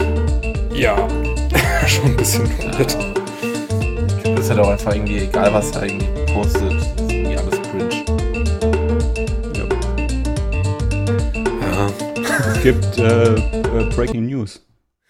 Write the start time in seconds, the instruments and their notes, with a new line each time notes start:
Already playing: sub bass D#2
0.00 nylon-string guitar D4, cross-stick, claves, shaker
0.16 nylon-string guitar A#3, shaker
0.27 sub bass A#1, nylon-string guitar D4, kick, shaker
0.43 nylon-string guitar A3, claves, shaker
0.55 sub bass D#1, nylon-string guitar G3, kick, shaker
0.70 nylon-string guitar A#3, shaker
0.82 sub bass A#1, nylon-string guitar G3, kick, claves, shaker
0.97 nylon-string guitar A3, cross-stick, shaker
1.09 nylon-string guitar D4, shaker
1.25 nylon-string guitar D3, claves, shaker
1.36 sub bass C2, nylon-string guitar D4, shaker
1.52 nylon-string guitar F4, shaker
1.63 sub bass G1, nylon-string guitar G3, kick, closed hi-hat, shaker
1.79 sub bass G2, nylon-string guitar D3, claves, shaker
1.91 nylon-string guitar D3, closed hi-hat, shaker
2.07 sub bass G2, nylon-string guitar A#3, kick, closed hi-hat, shaker
2.18 nylon-string guitar D4, cross-stick, closed hi-hat, claves, shaker
2.33 nylon-string guitar A#3, shaker
2.45 sub bass D1, nylon-string guitar D4, kick, closed hi-hat, shaker
2.61 nylon-string guitar A3, closed hi-hat, claves, shaker
2.73 nylon-string guitar F4, closed hi-hat, shaker
2.88 nylon-string guitar D4, shaker
3.00 nylon-string guitar G3, claves, shaker
3.15 nylon-string guitar G3, cross-stick, closed hi-hat, shaker
3.26 nylon-string guitar D4, closed hi-hat, shaker
3.42 nylon-string guitar A#3, claves, shaker
3.54 nylon-string guitar D4, closed hi-hat, shaker
3.69 sub bass G2, nylon-string guitar A3, closed hi-hat, shaker
3.81 sub bass G1, nylon-string guitar F4, kick, closed hi-hat, claves, shaker
3.97 sub bass G2, nylon-string guitar A#3, shaker
4.08 nylon-string guitar G3, closed hi-hat, shaker
4.24 sub bass G2, nylon-string guitar A3, closed hi-hat, claves, shaker
4.36 nylon-string guitar D4, cross-stick, closed hi-hat, shaker
4.52 nylon-string guitar A#3, shaker
4.63 sub bass D1, nylon-string guitar D4, kick, closed hi-hat, claves, shaker
4.79 nylon-string guitar A3, closed hi-hat, shaker
4.91 sub bass G1, nylon-string guitar G3, kick, closed hi-hat, shaker
5.07 nylon-string guitar A#3, claves, shaker
5.18 sub bass D1, nylon-string guitar G3, kick, shaker
5.34 nylon-string guitar A3, cross-stick, closed hi-hat, shaker
5.45 nylon-string guitar F3, closed hi-hat, claves, shaker
5.61 nylon-string guitar D3, shaker
5.72 nylon-string guitar D4, closed hi-hat, shaker
5.88 nylon-string guitar F4, closed hi-hat, claves, shaker
6.00 sub bass D#1, nylon-string guitar G3, kick, closed hi-hat, shaker
6.16 sub bass D#2, nylon-string guitar D3, shaker
6.27 nylon-string guitar D3, closed hi-hat, claves, shaker
6.43 sub bass D#2, nylon-string guitar A#3, kick, closed hi-hat, shaker
6.54 nylon-string guitar D4, cross-stick, closed hi-hat, shaker
6.70 nylon-string guitar A#3, claves, shaker
6.82 sub bass A#1, nylon-string guitar D4, kick, closed hi-hat, shaker
6.97 nylon-string guitar A3, closed hi-hat, shaker
7.09 nylon-string guitar F4, closed hi-hat, claves, shaker
7.25 nylon-string guitar D4, shaker
7.36 nylon-string guitar G3, shaker
7.52 nylon-string guitar G3, cross-stick, closed hi-hat, claves, shaker
7.64 nylon-string guitar D4, closed hi-hat, shaker
7.79 nylon-string guitar A#3, shaker
7.91 nylon-string guitar D4, closed hi-hat, claves, shaker
8.07 sub bass D#2, nylon-string guitar A3, closed hi-hat, shaker
8.18 sub bass D#1, nylon-string guitar F4, kick, closed hi-hat, shaker
8.34 sub bass D#2, nylon-string guitar A#3, claves, shaker
8.46 nylon-string guitar G3, closed hi-hat, shaker
8.61 sub bass D#2, nylon-string guitar A3, closed hi-hat, shaker
8.73 nylon-string guitar D4, cross-stick, closed hi-hat, claves, shaker
8.89 nylon-string guitar A#3, shaker
9.00 sub bass A#1, nylon-string guitar D4, kick, closed hi-hat, shaker
9.16 nylon-string guitar A3, closed hi-hat, claves, shaker
9.27 sub bass D#1, nylon-string guitar G3, kick, closed hi-hat, shaker
9.43 nylon-string guitar A#3, shaker
9.55 nylon-string guitar G3, kick, closed hi-hat, claves, shaker
9.70 sub bass A#1, nylon-string guitar F4, cross-stick, closed hi-hat, shaker
9.82 nylon-string guitar G3, closed hi-hat, shaker
9.98 nylon-string guitar D4, claves, shaker
10.09 nylon-string guitar C4, closed hi-hat, shaker
10.25 nylon-string guitar D4, closed hi-hat, shaker
10.36 sub bass G1, nylon-string guitar G3, kick, closed hi-hat, shaker
10.52 sub bass G2, nylon-string guitar D3, claves, shaker
10.64 nylon-string guitar D3, shaker
10.80 sub bass G2, nylon-string guitar A#3, kick, closed hi-hat, shaker
10.91 nylon-string guitar D4, closed hi-hat, claves, shaker
11.07 nylon-string guitar A#3, closed hi-hat, shaker
11.19 sub bass D1, nylon-string guitar D4, kick, shaker
11.34 nylon-string guitar A3, claves, shaker
11.46 nylon-string guitar F4, cross-stick, closed hi-hat, shaker
11.62 nylon-string guitar D4, shaker
11.72 nylon-string guitar G3, claves, shaker
11.88 nylon-string guitar G3, closed hi-hat, shaker
11.99 nylon-string guitar D4, closed hi-hat, shaker
12.16 nylon-string guitar A#3, closed hi-hat, claves, shaker
12.28 nylon-string guitar D4, shaker
12.43 sub bass G2, nylon-string guitar A3, closed hi-hat, shaker
12.55 sub bass G1, nylon-string guitar F4, kick, closed hi-hat, claves, shaker
12.70 sub bass G2, nylon-string guitar A#3, shaker
12.82 nylon-string guitar G3, shaker
12.97 sub bass G2, nylon-string guitar A3, closed hi-hat, claves, shaker
13.09 nylon-string guitar D4, closed hi-hat, shaker
13.25 nylon-string guitar A#3, closed hi-hat, shaker
13.37 sub bass D1, nylon-string guitar D4, kick, claves, shaker
13.53 nylon-string guitar A3, shaker
13.64 sub bass G1, nylon-string guitar G3, kick, cross-stick, closed hi-hat, shaker
13.80 nylon-string guitar A#3, claves, shaker
13.91 sub bass D1, nylon-string guitar G3, kick, shaker
14.07 nylon-string guitar A3, closed hi-hat, shaker